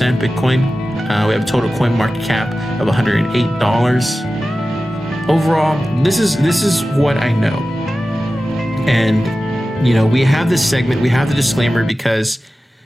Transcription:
Already playing: picked electric bass A1, overdriven electric guitar A2 D3 E3 A3 E4 F#4, clean electric guitar A2 A3 E4 F#4, tonewheel organ D3 F#3 A3 E4
0.12 clean electric guitar E4
0.28 picked electric bass A1, clean electric guitar F#4
0.45 clean electric guitar E4
0.62 picked electric bass A1, clean electric guitar F#4
0.79 clean electric guitar E4
0.95 picked electric bass A1, overdriven electric guitar A2 E3 A3 C4 E4 B4, clean electric guitar A2, tonewheel organ C3 B4
0.99 pedal steel guitar G5
1.14 clean electric guitar E4
1.31 clean electric guitar C4
1.48 picked electric bass A1, clean electric guitar E4
1.64 picked electric bass A1, overdriven electric guitar A3 C4 E4, clean electric guitar B4
1.69 overdriven electric guitar B4
1.83 clean electric guitar E4
2.00 picked electric bass A1, clean electric guitar B4
2.18 clean electric guitar E4
2.33 picked electric bass A1, overdriven electric guitar A2 E3 A3 C4 E4 B4, clean electric guitar A2, pedal steel guitar F#5
2.51 clean electric guitar E4
2.69 picked electric bass A1, clean electric guitar C4
2.86 clean electric guitar E4
3.03 picked electric bass A1, overdriven electric guitar A3 C4 E4, clean electric guitar B4, pedal steel guitar E5
3.07 overdriven electric guitar B4
3.20 clean electric guitar E4
3.38 picked electric bass A1, clean electric guitar B4
3.55 clean electric guitar E4
3.72 picked electric bass A1, clean electric guitar A2, overdriven electric guitar A2 D3 E3 A3 E4 F#4, tonewheel organ D3 F#3, pedal steel guitar F#5
3.89 clean electric guitar D4
4.07 clean electric guitar A3
4.24 picked electric bass A1, clean electric guitar D4
4.41 picked electric bass A1, overdriven electric guitar E3 A3 E4, clean electric guitar F#4, pedal steel guitar E5
4.46 overdriven electric guitar F#4
4.58 clean electric guitar D4
4.76 picked electric bass A1, clean electric guitar F#4
4.93 clean electric guitar D4
5.09 picked electric bass A1, overdriven electric guitar A2 D3 E3, clean electric guitar A2, pedal steel guitar D5
5.13 overdriven electric guitar A3 E4 F#4
5.29 clean electric guitar D4
5.45 picked electric bass A1, clean electric guitar A3
5.62 clean electric guitar D4
5.79 picked electric bass A1, clean electric guitar F#4
5.97 clean electric guitar D4
6.14 picked electric bass A1, clean electric guitar F#4
6.31 clean electric guitar D4
6.48 picked electric bass A1, overdriven electric guitar A2 E3 A3 C4 E4 B4, clean electric guitar A2, tonewheel organ C3 A3 C4 E4, pedal steel guitar E5
6.66 clean electric guitar E4
6.83 clean electric guitar C4
7.00 picked electric bass A1, clean electric guitar E4
7.17 picked electric bass A1, overdriven electric guitar A3 C4 E4 B4, clean electric guitar B4
7.34 clean electric guitar E4
7.51 picked electric bass A1, clean electric guitar B4
7.68 clean electric guitar E4
7.85 picked electric bass A1, clean electric guitar A2, overdriven electric guitar A2 E3 A3 C4 E4 B4, pedal steel guitar D5
8.03 clean electric guitar E4
8.21 picked electric bass A1, clean electric guitar C4
8.38 clean electric guitar E4, pedal steel guitar C5
8.54 picked electric bass A1, overdriven electric guitar A3 C4 E4
8.59 pedal steel guitar C5
8.72 clean electric guitar E4
8.90 picked electric bass A1
9.07 clean electric guitar E4
9.24 picked electric bass A1, overdriven electric guitar A2 E3 G3 C4 E4 A4, clean electric guitar A2, tonewheel organ G3 A3, pedal steel guitar A4
9.41 clean electric guitar C4
9.59 clean electric guitar G3
9.76 picked electric bass A1, clean electric guitar C4
9.93 picked electric bass A1, overdriven electric guitar G3 C4 E4, clean electric guitar E4
9.97 overdriven electric guitar A4
10.11 clean electric guitar C4
10.28 picked electric bass A1, clean electric guitar E4
10.45 clean electric guitar C4
10.62 picked electric bass A1, overdriven electric guitar A2 E3 G3 C4 E4 A4, clean electric guitar A2
10.80 clean electric guitar C4
10.97 picked electric bass A1, clean electric guitar G3
11.14 clean electric guitar C4
11.30 picked electric bass A1, overdriven electric guitar G3 C4 E4, clean electric guitar E4
11.35 overdriven electric guitar A4
11.48 clean electric guitar C4
11.65 picked electric bass A1, clean electric guitar E4
11.83 clean electric guitar C4

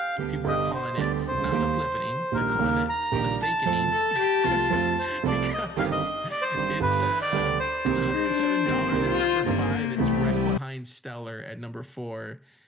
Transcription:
Already playing: bandoneon F5
0.18 grand piano D2 D3 G3 B3 G4, string section B3 D4 G4
0.45 grand piano G1 G2 D3 G3 B3 G4, string section B3 D4 G4, bandoneon D#5
0.74 bandoneon C5
0.97 grand piano D2 D3 G3 B3 G4, string section B3 D4 G4, bandoneon D5
1.28 grand piano C2, bandoneon C5
1.38 grand piano C#2
1.45 grand piano D2
1.52 grand piano D#2 D#3 G3 A#3 G4, string section A#3 D#4 G4
2.32 grand piano A#1 A#2 D#3 G3 A#3 G4, string section A#3 D#4 G4, bandoneon A#4
2.59 grand piano D#2 D#3 G3 A#3 G4, string section A#3 D#4 G4
2.89 bandoneon A#5
3.11 grand piano A#1 A#2 D#3 G3 A#3 G4, string section A#3 D#4 G4
3.42 bandoneon A5
3.65 grand piano F2 F3 A3 C4 A4, string section C4 F4 A4
3.92 cello A4
4.20 cello G4
4.44 grand piano C2 C3 F3 A3 C4 A4, string section C4 F4 A4, cello F4
4.70 grand piano F2 F3 A3 C4 A4, string section C4 F4 A4
4.99 bandoneon C5
5.23 grand piano C2 C3 F3 A3 C4 A4, string section C4 F4 A4
5.27 bandoneon D5
5.54 bandoneon D#5
5.76 grand piano G1 G2 D#3 G3 C4 G4, string section G3 C4 D#4 G4, bandoneon F5
5.91 bandoneon D#5
6.31 bandoneon D5
6.42 bandoneon C5
6.55 grand piano G1 G2 D#3 G3 C4 G4, string section G3 C4 D#4 G4
6.80 grand piano G1 G2 D3 G3 B3 G4, string section B3 D4 G4, bandoneon B4
7.22 bandoneon D5
7.33 grand piano D2 D3 G3 B3 G4, string section B3 D4 G4
7.59 bandoneon C5
7.85 grand piano C2 C3 D#3 A#3 C4 G4, string section C4 D#4 A#4
8.14 cello D#4
8.25 cello D4
8.66 grand piano G1 G2 D#3 A#3 C4 G4, cello C4, string section C4 D#4 A#4
8.92 grand piano C2 C3 D#3 A#3 C4 G4, string section C4 D#4 A#4
9.06 cello F4
9.46 grand piano G1 G2 D#3 A#3 C4 G4, cello A#3, string section C4 D#4 A#4
9.98 grand piano C2 C3 E3 G3 C4, cello A3, string section C4 E4 G4
10.02 grand piano G4
10.22 cello A3
10.28 cello G3

